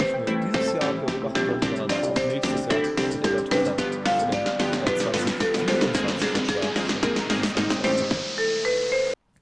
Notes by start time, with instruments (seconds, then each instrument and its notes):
Already playing: ambient pad C3 E3 G3 A3 E4
0.00 synth keys A3 C4 G4, marimba C5, kick, snare, closed hi-hat
0.14 synth pluck G5
0.27 analog synth bass A1, synth pluck G3, synth keys A3 C4 E4, closed hi-hat
0.54 analog synth bass E1, synth pluck G3, synth keys A3 C4 A4, marimba C5, kick, snare, closed hi-hat
0.68 synth pluck A4
0.81 analog synth bass A1, synth keys A3 C4 G4, snare, closed hi-hat
1.08 synth pluck G3, synth keys A3 C4 G4, kick, snare, closed hi-hat
1.22 analog synth bass A1, synth pluck C4
1.35 analog synth bass A#1, synth pluck G3, synth keys A3 C4 D4, marimba G4, snare, closed hi-hat
1.49 analog synth bass B1
1.62 analog synth bass C2, ambient pad D3 G3 D4 G4, synth pluck D3, synth keys C4 D4 G4, kick, snare, closed hi-hat, tambourine, riser, shaker
1.76 shaker
1.89 synth keys C4 D4 F4, marimba D5, snare, open hi-hat, tambourine, shaker
2.03 analog synth bass C2, tambourine, shaker
2.16 synth keys C4 D4 G4, marimba C5, kick, snare, closed hi-hat, tambourine, shaker
2.30 synth pluck D5, shaker
2.43 analog synth bass D2, synth pluck D3, synth keys C4 D4 G4, snare, open hi-hat, tambourine, shaker
2.57 shaker
2.70 analog synth bass D2, synth pluck D3, synth keys C4 D4 E4, marimba A4, kick, snare, closed hi-hat, shaker
2.84 synth pluck G4, tambourine, shaker
2.97 analog synth bass C2, synth keys C4 D4 G4, snare, open hi-hat, tambourine, shaker
3.11 tambourine, shaker
3.24 analog synth bass C2, synth pluck D3, synth keys C4 D4 G4, marimba G4, kick, snare, closed hi-hat, tambourine, shaker
3.38 synth pluck C4, shaker
3.51 analog synth bass F#1, synth pluck D3, synth keys C4 D4 G4, marimba B4, snare, open hi-hat, tambourine, shaker
3.65 shaker
3.78 analog synth bass G1, ambient pad F3 B3 F4, synth pluck F3, synth keys B3 F4 G4, kick, snare, closed hi-hat, tambourine, shaker
3.92 shaker
4.05 synth keys B3 F4 A4, marimba F5, snare, open hi-hat, tambourine, shaker
4.19 analog synth bass B1, shaker
4.32 synth keys B3 F4 G4, marimba D5, kick, snare, closed hi-hat, tambourine, shaker
4.46 synth pluck F5, snare, shaker
4.59 analog synth bass G1, synth pluck F3, synth keys B3 F4 G4, snare, open hi-hat, tambourine, shaker
4.73 snare, tambourine, shaker
4.86 analog synth bass B1, synth pluck F3, synth keys B3 F4 G4, marimba B4, kick, snare, closed hi-hat, shaker
5.00 synth pluck G4, snare, tambourine, shaker
5.13 analog synth bass G1, synth keys B3 F4 A4, snare, open hi-hat, tambourine, shaker
5.27 snare, shaker
5.40 synth pluck F3, synth keys B3 F4 G4, marimba A4, kick, snare, closed hi-hat, tambourine, shaker
5.54 analog synth bass B1, synth pluck B3, snare, shaker
5.68 analog synth bass F#1, synth pluck F3, synth keys B3 F4 G4, marimba C5, snare, open hi-hat, tambourine, shaker
5.81 analog synth bass G1, snare, tambourine, shaker
5.95 analog synth bass G#1, ambient pad C3 D#3 G#3 A#3 D#4, synth pluck G#3, synth keys A#3 C4 G#4, kick, snare, closed hi-hat, tambourine, shaker
6.08 snare, shaker
6.22 synth keys A#3 C4 D4, marimba G#4, snare, open hi-hat, tambourine, shaker
6.35 analog synth bass G#1, snare, shaker
6.48 synth keys A#3 C4 G#4, marimba G#4, kick, snare, closed hi-hat, tambourine, shaker
6.62 synth pluck G#5, snare, shaker
6.76 analog synth bass A#1, synth pluck G#3, synth keys A#3 C4 G#4, snare, open hi-hat, tambourine, shaker
6.89 snare, tambourine, shaker
7.03 analog synth bass A#1, synth pluck G#3, synth keys A#3 C4 G#4, marimba A#4, kick, snare, closed hi-hat, shaker
7.16 synth pluck A#4, snare, tambourine, shaker
7.30 analog synth bass G#1, synth keys A#3 C4 G#4, snare, open hi-hat, tambourine, shaker
7.43 snare, tambourine, shaker
7.57 analog synth bass G#1, synth pluck G#3, synth keys A#3 C4 D#4, snare, closed hi-hat, tambourine, shaker
7.70 synth pluck C4, snare, shaker
7.84 analog synth bass A1, ambient pad E3 G3 A3 E4, synth pluck G3, synth keys A3 C4 G4, marimba C5, open hi-hat, tambourine, shaker
7.97 tambourine, shaker
8.11 kick, snare
8.38 marimba A4
8.65 marimba B4
8.92 marimba C5